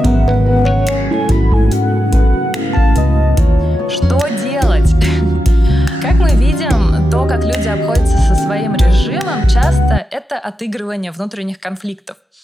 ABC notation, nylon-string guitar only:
X:1
M:4/4
L:1/16
Q:"Swing 16ths" 1/4=72
K:Ebm
V:1 name="Nylon-string guitar"
[A,c]2 G2 D2 G2 D2 c2 G2 c2 | [E,F]2 C D G,2 D2 G,2 F2 D2 E F | [E,=B]2 =G2 D2 G2 D2 B2 G2 B2 |]